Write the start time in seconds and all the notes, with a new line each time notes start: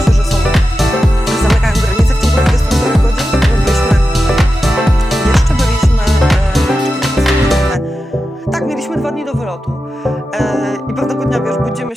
Already playing: G4 D5 E6
0.07 E1 E4, kick, tambourine, high conga
0.31 E1, open hi-hat, tambourine
0.41 F#5, high conga
0.45 E3 E4 G4 B4 D5, tambourine
0.55 kick, clap, tambourine
0.70 tambourine
0.79 A1 A3 E4 G4 A4 D5, open hi-hat, tambourine, high conga
0.93 A3 E4 G4 A4 C5, tambourine
1.03 B5, kick, tambourine
1.15 E5, tambourine
1.27 A3 E4 G4 A4 D5, open hi-hat, tambourine, high conga
1.40 C2, tambourine
1.51 kick, clap, tambourine
1.65 E2, tambourine, high conga
1.75 A1, open hi-hat, tambourine
1.89 tambourine
1.98 D2 D4, kick, tambourine, high conga
2.23 D2, open hi-hat, tambourine
2.37 D3 D4 F#4 A4 C5, tambourine, high conga
2.47 kick, clap, tambourine
2.61 tambourine
2.70 D2 C3 D4 F#4 A4 B4, open hi-hat, tambourine, high conga
2.85 C3 D4 G4 C5 G5, tambourine
2.95 C4, kick, tambourine
3.09 tambourine
3.19 clap, open hi-hat, tambourine, high conga
3.33 C2 C3 D4 G4 C5 D5, tambourine
3.37 G4 D5
3.42 kick, clap, tambourine
3.57 G1, tambourine, high conga
3.67 C2 E3 E4 G4 B4 D5, open hi-hat, tambourine
3.82 tambourine
3.91 E1 E4, kick, tambourine, high conga
4.15 E1, open hi-hat, tambourine
4.25 D5 F#5 B5, tambourine, high conga
4.29 E3 E4 G4 B4
4.39 kick, clap, tambourine
4.53 tambourine
4.63 A1 A3 E4 G4 A4 D5, open hi-hat, tambourine, high conga
4.77 A3 E4 G4 A4 C5, tambourine
4.87 kick, tambourine
4.93 E5
5.01 tambourine
5.11 A3 E4 G4 A4 D5, open hi-hat, tambourine, high conga
5.18 B5
5.25 C2, tambourine
5.35 kick, clap, tambourine
5.49 E2, tambourine, high conga
5.59 A1, open hi-hat, tambourine
5.73 tambourine
5.82 D2 D4, kick, tambourine, high conga
5.97 tambourine
6.07 D2, open hi-hat, tambourine
6.21 D3 D4 F#4 A4 C5, tambourine, high conga
6.31 kick, clap, tambourine
6.45 tambourine
6.55 D2 C3 D4 F#4 A4 B4, open hi-hat, tambourine, high conga
6.69 C3 D4 G4 C5 G5, tambourine
6.79 C4, tambourine
6.93 tambourine
7.03 clap, open hi-hat, tambourine, high conga
7.17 C2 C3 D4 G4 C5 D5, tambourine
7.23 G4 D5, clap, tambourine
7.41 G1, tambourine, high conga
7.51 C2 E3 E4 G4 B4 D5, open hi-hat, tambourine
7.65 tambourine
7.75 E4 D6, tambourine, high conga
7.87 B5, tambourine
7.99 tambourine
8.09 F#5
8.13 E3 E4 G4 B4 D5, tambourine, high conga
8.23 tambourine
8.37 tambourine
8.47 A3 E4 G4 A4 D5, tambourine, high conga
8.61 A3 E4 G4 A4 C5, tambourine
8.85 tambourine
8.95 A3 E4 G4 A4 D5, tambourine, high conga
9.02 E5 B5
9.09 tambourine
9.19 tambourine
9.33 tambourine, high conga
9.43 tambourine
9.57 tambourine
9.67 D4, tambourine, high conga
9.81 tambourine
9.90 tambourine
10.05 D3 D4 F#4 A4 C5, tambourine, high conga
10.15 tambourine
10.29 tambourine
10.39 C3 D4 F#4 A4 B4, tambourine, high conga
10.53 C3 D4 G4 C5 G5, tambourine
10.63 C4, tambourine
10.77 tambourine
10.87 tambourine, high conga
11.01 C3 D4 G4 C5 D5, tambourine
11.07 G4 D5, tambourine
11.25 tambourine, high conga
11.35 E3 E4 G4 B4 D5, tambourine
11.49 tambourine
11.59 E4, tambourine, high conga
11.74 tambourine
11.84 B5, tambourine